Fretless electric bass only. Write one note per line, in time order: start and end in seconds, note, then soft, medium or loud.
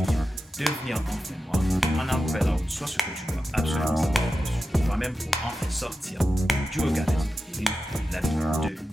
0.08 0.21 D#2 loud
1.54 1.77 F#2 medium
1.83 1.96 D#2 loud
2.12 2.36 D#2 medium
2.41 2.54 D#2 loud
3.57 4.15 D#2 loud
4.16 4.29 A#1 loud
4.32 4.45 D#2 medium
4.45 4.58 A#1 medium
4.74 4.87 D#2 loud
6.20 6.44 F#2 medium
6.49 6.62 C#2 loud
6.79 7.02 D#2 medium
7.08 7.20 D#2 loud
8.24 8.68 D#2 loud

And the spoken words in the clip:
livre Devenir enfin moi, en avant vers la route, soit ce que tu dois absolument savoir sur toi-même pour enfin sortir du regard des autres et vivre la vie de